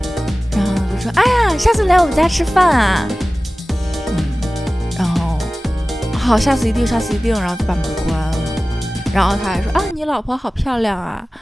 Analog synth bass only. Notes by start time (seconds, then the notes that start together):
Already playing: D#1
0.17 A#1
0.52 A#1
0.90 A#1
1.25 A#1
1.74 D#1
2.12 A#1
2.47 G#1
2.85 G#2
3.21 D#1
3.69 D#1
4.07 A#1
4.43 A#1
4.80 A#1
5.16 A#1
5.65 D#1
6.02 A#1
6.38 G#1
6.75 G#1
7.11 G#1
7.60 D#1
7.97 A#1
8.33 A#1
8.71 A#1
9.06 A#1
9.55 D#1